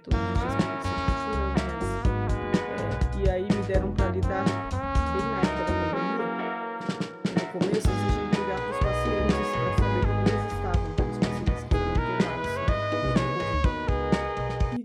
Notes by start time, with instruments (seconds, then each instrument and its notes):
0.10 upright bass F#2, upright piano F#3 A#3 C#4 E4 F#4, horn section F#3 E4 A#4, trumpet A#3, kick, crash, muted conga
0.35 trumpet C#4, kick, closed hi-hat, muted conga
0.48 upright bass G#2
0.59 clean electric guitar F#4 A#4 E5, snare, closed hi-hat, high conga
0.84 upright bass F#2, trumpet C#4, closed hi-hat
0.96 upright bass E2, snare
1.08 upright bass D#2, kick, closed hi-hat, muted conga
1.20 closed hi-hat
1.32 upright bass C#2, closed hi-hat, muted conga
1.55 trumpet A#3, clean electric guitar F#4 A#4 E5, snare, closed hi-hat, high conga
1.69 closed hi-hat
1.80 upright bass G1, upright piano F#3 A#3 C#4 E4 F#4, open hi-hat, high conga
2.03 upright bass G#1, upright piano F#3 G#3 B3 D#4 F#4, horn section G#3 F#4 B4, trumpet B3, kick, closed hi-hat, muted conga
2.28 trumpet G#3, kick, closed hi-hat, muted conga
2.42 upright bass F#1
2.53 clean electric guitar F#4 B4 D#5, snare, closed hi-hat, high conga
2.78 upright bass G#1, closed hi-hat
2.89 upright bass B1, snare
3.01 upright bass B1, kick, closed hi-hat, muted conga
3.13 closed hi-hat
3.25 upright bass F#1, kick, closed hi-hat, muted conga, low conga
3.50 upright bass G#1, clean electric guitar F#4 B4 D#5, snare, closed hi-hat, high conga
3.62 snare, closed hi-hat
3.74 upright bass F1, upright piano F#3 G#3 B3 D#4 F#4, kick, closed hi-hat, high conga
3.98 upright bass F#2, upright piano F#3 A#3 C#4 E4 F4, trumpet A#3, kick, closed hi-hat, muted conga
4.06 upright piano F#4
4.23 trumpet C#4, kick, closed hi-hat, muted conga
4.35 upright bass G#2
4.46 clean electric guitar F#4 A#4 E5, snare, closed hi-hat, high conga
4.71 upright bass F#2, trumpet C#4, closed hi-hat
4.83 upright bass E2
4.95 upright bass D#2, horn section E3 F#3 A#4, kick, closed hi-hat, muted conga
5.06 closed hi-hat
5.19 upright bass C#2, closed hi-hat, muted conga
5.43 trumpet D#4, clean electric guitar F#4 A#4 E5, snare, closed hi-hat, high conga
5.55 snare
5.67 upright bass F2, upright piano F#3 A#3 C#4 E4 F#4, closed hi-hat, high conga
5.91 upright piano F#3 A#3 C#4 E4 G#4, trumpet C#4
6.19 trumpet A#3
6.39 clean electric guitar F#4 A#4 E5
6.89 snare
7.00 snare
7.25 snare
7.36 clean electric guitar F#4 A#4 E5, snare
7.61 upright piano F#3 A#3 C#4 E4 F#4, snare
7.73 snare
7.84 upright bass G#1, horn section D#3 B3 G#4, upright piano G#3 B3 D#4 F#4 G#4, trumpet G#4, kick, crash
8.08 upright bass D#2, kick, ride
8.32 clean electric guitar F#4 B4 D#5, trumpet B4, snare, ride
8.57 upright bass A#1, ride
8.72 trumpet C#5
8.81 upright bass B1, trumpet D#5, kick, ride
9.05 upright piano G#3 B3 D#4 F#4 G4, ride
9.12 upright piano G#4
9.18 upright bass C#2
9.29 clean electric guitar F#4 B4 D#5, trumpet C#5, snare, ride
9.42 snare
9.53 upright bass B1, clean electric guitar F#4 B4 D#5, ride
9.67 upright bass G1
9.77 upright bass G#1, upright piano G#3 A#3 D#4 F#4 G#4, trumpet B4, kick, ride
9.83 upright piano B3
10.02 upright bass G#1, trumpet G#4, kick, ride
10.26 clean electric guitar F#4 B4 D#5, snare, ride
10.50 upright bass F#1, ride
10.74 kick, ride
10.85 ride
10.98 upright bass B1, upright piano G#3 B3 D#4 F#4 G#4, kick, ride
11.22 upright bass E1, clean electric guitar F#4 B4 D#5, snare, ride
11.35 snare, ride
11.46 upright bass D#1, clean electric guitar F#4 B4 D#5, kick, ride
11.71 upright bass E1, horn section G#3 E4 B4, upright piano B3 D#4 E4 G#4 B4, trumpet G#4, kick, ride
11.95 upright bass B1, trumpet A#4, kick, ride
12.20 clean electric guitar G#4 B4 D#5, trumpet B4, snare, ride
12.44 upright bass F#1, ride
12.57 trumpet C#5
12.68 upright bass G#1, trumpet D#5, kick, ride
12.91 upright piano B3 D#4 E4 G#4 B4, ride
13.04 upright bass A#1
13.15 clean electric guitar G#4 B4 D#5, trumpet C#5, snare, ride
13.40 upright bass G#1, clean electric guitar G#4 B4 D#5, ride
13.52 upright bass D2
13.64 upright bass D#2, upright piano B3 D#4 F#4 A#4 B4, horn section B3 A#4 D#5, trumpet B4, kick, ride
13.88 upright bass C#2, trumpet G#4, kick, ride
14.12 clean electric guitar F#4 A#4 D#5, snare, ride
14.37 upright bass B1, ride
14.49 snare
14.60 kick, ride
14.72 ride